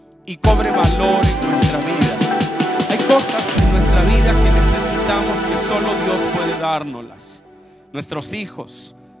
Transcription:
0.43 G1 G3 A3 B3 D4 E4 F#4 G4 A4 B4 F#5, kick, snare, closed hi-hat, riser
0.64 closed hi-hat
0.73 A3 D4 E4 F#4 G4 A4 B4 E5 G5
0.84 kick, snare, closed hi-hat
0.94 E4 G4 A4 B4 F#5
1.02 A3 D4 E4 F#4 B4 G5, closed hi-hat
1.22 C2 C3 D4 E4 G4 B4 C5 G5, kick, snare, closed hi-hat
1.41 C4 D4 E4 G4 B4, closed hi-hat
1.52 D4 G4 B4 C5 E5 G5
1.62 kick, snare, closed hi-hat
1.71 C4 D4 E4 G4 B4 C5 E5
1.82 closed hi-hat
2.00 G3 A3 B3 D4 E4 F#4 G4 A4 B4 F#5, kick, snare, closed hi-hat
2.21 snare, closed hi-hat
2.30 A3 D4 E4 F#4 G4 A4 B4 E5 G5
2.40 kick, snare, closed hi-hat
2.51 E4 G4 A4 B4 F#5
2.59 A3 D4 E4 F#4 B4 F#5, snare, closed hi-hat
2.79 E1 E3 D4 E4 F#4 G4 B4 D5 G5, kick, snare, closed hi-hat
2.90 snare
2.99 G3 D4 E4 F#4 B4, snare, closed hi-hat
3.09 E4 G4 B4 D5 F#5 G5, snare
3.19 kick, snare, closed hi-hat
3.28 G3 D4 E4 F#4 G4 B4 D5 F#5, snare
3.38 snare, closed hi-hat
3.49 snare
3.55 G1 G3 A3 D4 E4 G4 A4 B4 E5 F#5 G5 A5, kick, snare, impact
3.60 B4 E5

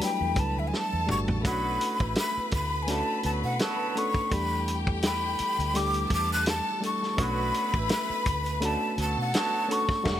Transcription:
Already playing: E3 B3 D4 E4 F#4 A4 B4 B5
0.00 F#3 G3 A3 D4 G5, snare, closed hi-hat
0.21 E2
0.36 C#2 A5, kick, closed hi-hat
0.57 D2 E5
0.67 G#5
0.73 A4 A5, snare
0.93 E2
1.07 G1 G3 A3 D4 F#4 C#6, mid tom
1.28 A1, floor tom
1.43 B1 D3 F#3 A3 B3 C#4 D4 F#4 B4 B5, kick, closed hi-hat
1.81 closed hi-hat
2.00 A1 B2 E3 A3 E4, kick
2.15 B5, snare, closed hi-hat
2.38 muted fingered electric bass stroke
2.51 D2 B5, kick, closed hi-hat
2.82 G#5
2.87 B2 D3 A3 C#4 D4 F#4 A5, snare, closed hi-hat
3.23 D2 D3 F#3 B3 F#4 A5, closed hi-hat
3.44 B2 F#5
3.59 D3 F#3 B3 F#4 A5, snare, closed hi-hat
3.95 A3 C#4 D4 A4 C#6, closed hi-hat
4.14 kick
4.31 E2 E3 G3 A3 D4 G4 A4 G5 B5, kick, closed hi-hat
4.68 closed hi-hat
4.87 kick
5.03 B5, snare, closed hi-hat
5.39 muted fingered electric bass stroke, closed hi-hat
5.59 D2, closed hi-hat
5.74 G3 A3 D4 G4 D6, snare, closed hi-hat
5.94 closed hi-hat
6.10 E2 A4 A5, kick, closed hi-hat
6.14 D6
6.33 F#6
6.46 A5, snare, closed hi-hat
6.81 G3 A3 D4 A4, closed hi-hat
6.86 C#6
7.03 snare
7.17 B1 D3 F#3 A3 B3 C#4 D4 F#4 B4 B5, kick, closed hi-hat
7.23 B5
7.54 closed hi-hat
7.74 A1 B2 E3 A3 E4, kick
7.89 B5, snare, closed hi-hat
8.10 muted fingered electric bass stroke
8.26 D2, kick, closed hi-hat
8.46 closed hi-hat
8.60 B2 D3 A3 C#4 D4 F#4, closed hi-hat
8.65 A5
8.98 D2 D3 F#3 B3 F#4 A4 A5, closed hi-hat
9.18 B2 F#5
9.34 D3 F#3 B3 F#4, snare, closed hi-hat
9.38 A5
9.68 A3 C#4 D4 A4, closed hi-hat
9.72 C#6
9.89 kick, snare
10.04 E1 E3 F#3 A3 D4 F#4 G4 A4 F#5, kick, snare, crash
10.10 G3

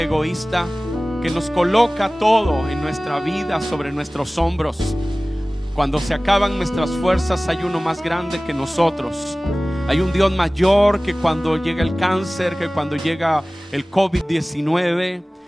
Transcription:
Already playing: D4
0.10 B1, brush sweep
0.16 A3
0.84 E3 A3
0.92 B3 D4 F#4
1.27 brush sweep, snare, hi-hat pedal
1.32 D4
2.10 E4
2.43 D2 E3 A3 D4 F#4, brush sweep
2.50 F#4
3.62 brush sweep, snare, hi-hat pedal
4.40 D2
4.79 G1 E3 A3 D4 F#4, brush sweep, snare
5.96 brush sweep, snare, hi-hat pedal
6.01 B3
6.73 F#1 A3 B3 E4
7.13 D2, brush sweep
7.20 F#4
7.97 E4
8.30 brush sweep, snare, hi-hat pedal
8.73 D4
9.44 C#2 F#3 B3 E4, brush sweep
9.49 C#4 A4
10.63 brush sweep, snare, hi-hat pedal
10.71 B3
11.79 F#2 G3 A#3 C#4, brush sweep
11.84 C#4 E4
12.98 brush sweep, snare, hi-hat pedal
14.15 B1, brush sweep, snare

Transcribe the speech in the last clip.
egoísta que nos coloca todo en nuestra vida sobre nuestros hombros. Cuando se acaban nuestras fuerzas hay uno más grande que nosotros. Hay un Dios mayor que cuando llega el cáncer, que cuando llega el COVID-19.